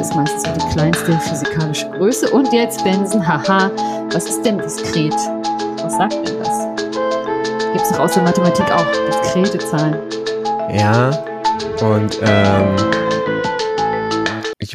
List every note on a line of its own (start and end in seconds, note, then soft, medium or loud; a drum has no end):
0.00 1.56 C3 medium
0.00 1.56 A3 medium
0.00 1.56 D4 medium
0.11 0.25 G#5 medium
0.11 kick medium
0.11 open hi-hat soft
0.11 shaker soft
0.26 0.44 G#4 medium
0.26 open hi-hat medium
0.26 shaker soft
0.45 0.94 E2 medium
0.45 0.59 E5 medium
0.45 finger snap soft
0.45 open hi-hat soft
0.45 shaker soft
0.60 0.76 A5 medium
0.60 shaker medium
0.78 0.92 D5 medium
0.78 open hi-hat soft
0.78 shaker soft
0.93 1.17 A1 medium
0.93 1.10 A4 loud
0.93 finger snap loud
0.93 open hi-hat medium
0.93 shaker soft
1.11 1.25 G#5 medium
1.11 kick medium
1.11 open hi-hat soft
1.11 shaker soft
1.26 1.39 A1 medium
1.26 1.43 E5 medium
1.26 kick loud
1.26 shaker medium
1.45 1.58 G#4 loud
1.45 open hi-hat soft
1.45 shaker soft
1.59 12.22 C3 medium
1.59 12.22 A3 medium
1.59 12.22 E4 medium
1.59 1.77 A4 medium
1.59 shaker soft
1.78 1.86 E5 medium
1.78 shaker soft
1.93 2.03 G#4 medium
2.11 2.25 A4 medium
2.11 shaker medium
2.26 2.43 A4 medium
2.26 shaker soft
2.44 2.58 G#5 medium
2.44 shaker soft
2.59 2.76 E5 medium
2.78 2.91 G#5 medium
2.78 shaker medium
2.93 3.10 G#4 medium
2.93 shaker soft
3.11 3.25 E5 medium
3.11 shaker soft
3.26 3.43 A5 medium
3.44 3.59 D5 medium
3.44 shaker medium
3.59 3.76 A4 medium
3.59 shaker soft
3.77 3.91 G#5 medium
3.77 shaker soft
3.93 4.09 E5 medium
4.11 4.25 G#4 medium
4.11 shaker medium
4.26 4.43 A4 medium
4.26 shaker soft
4.44 4.53 E5 medium
4.44 shaker soft
4.59 4.70 G#4 medium
4.78 4.92 A4 medium
4.78 shaker medium
4.93 5.10 A4 medium
4.93 shaker soft
5.11 5.25 G#5 medium
5.11 shaker soft
5.26 5.43 E5 medium
5.45 5.58 G#5 medium
5.45 shaker medium
5.59 5.77 G#4 medium
5.59 shaker soft
5.78 5.92 E5 medium
5.78 shaker soft
5.93 6.09 A5 medium
6.11 6.25 D5 medium
6.11 shaker medium
6.26 6.43 A4 medium
6.26 shaker medium
6.45 6.58 G#5 medium
6.45 shaker soft
6.60 6.76 E5 medium
6.78 6.91 G#4 medium
6.78 shaker medium
6.93 7.10 A4 medium
6.93 7.24 C5 medium
6.93 shaker soft
7.11 7.20 E5 medium
7.11 shaker soft
7.26 7.37 G#4 medium
7.26 7.96 A4 medium
7.45 7.59 A4 medium
7.45 shaker medium
7.60 7.76 A4 medium
7.60 shaker medium
7.78 7.92 G#5 medium
7.78 shaker soft
7.93 8.29 B4 medium
7.93 8.10 E5 medium
8.12 8.25 G#5 medium
8.12 shaker medium
8.26 8.44 G#4 medium
8.26 8.62 C5 loud
8.26 shaker medium
8.44 8.59 E5 medium
8.44 shaker soft
8.59 8.96 D5 loud
8.59 8.76 A5 medium
8.78 8.92 D5 medium
8.78 shaker medium
8.93 9.09 A4 medium
8.93 9.45 C5 medium
8.93 shaker medium
9.11 9.25 G#5 medium
9.11 shaker soft
9.26 9.42 E5 medium
9.44 9.58 G#4 medium
9.44 shaker medium
9.59 9.77 A4 medium
9.59 shaker medium
9.77 9.86 E5 medium
9.77 shaker soft
9.93 10.03 G#4 medium
10.12 10.25 A4 medium
10.12 shaker medium
10.27 10.43 A4 medium
10.27 shaker soft
10.45 10.58 G#5 medium
10.45 shaker soft
10.59 10.76 E5 medium
10.78 10.91 G#5 medium
10.78 shaker medium
10.93 11.10 G#4 medium
10.93 swell medium
10.93 shaker soft
11.11 11.26 E5 medium
11.11 shaker soft
11.27 11.43 A4 medium
11.45 11.59 A5 loud
11.45 shaker medium
11.60 11.76 G#4 medium
11.60 shaker medium
11.78 11.91 E5 medium
11.78 shaker soft
11.93 12.09 B4 medium
12.11 12.25 A4 medium
12.11 shaker medium
12.26 12.69 A1 loud
12.26 12.44 A4 medium
12.26 12.52 E5 loud
12.26 kick loud
12.26 open hi-hat medium
12.26 impact medium
12.26 shaker medium
12.44 12.58 G#5 medium
12.44 open hi-hat soft
12.44 shaker soft
12.53 12.61 D5 medium
12.60 13.28 C5 loud
12.60 12.70 D5 loud
12.78 13.19 A1 medium
12.78 12.92 E4 medium
12.78 shaker medium
12.93 13.10 A4 loud
12.93 finger snap loud
12.93 open hi-hat medium
12.93 shaker medium
13.11 13.25 A4 loud
13.11 open hi-hat soft
13.11 shaker soft
13.26 13.39 A1 medium
13.26 13.44 B4 medium
13.26 13.61 B4 medium
13.44 13.58 A5 medium
13.44 kick loud
13.44 open hi-hat soft
13.44 shaker medium
13.59 13.77 A4 medium
13.59 14.53 A4 medium
13.59 open hi-hat medium
13.59 shaker medium
13.78 14.28 A1 loud
13.78 13.91 G#5 medium
13.78 open hi-hat soft
13.78 shaker soft
13.93 14.03 B4 medium
14.11 14.25 E4 medium
14.11 open hi-hat soft
14.11 shaker medium
14.26 14.39 A2 loud
14.26 14.43 A4 loud
14.26 finger snap loud
14.26 open hi-hat medium
14.26 shaker medium
14.44 14.53 A4 loud
14.44 open hi-hat soft
14.44 shaker soft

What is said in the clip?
ist meistens so die kleinste physikalische Größe. Und jetzt Benson, haha, was ist denn diskret? Was sagt denn das? Gibt es doch aus der Mathematik auch diskrete Zahlen. Ja, und ähm, ich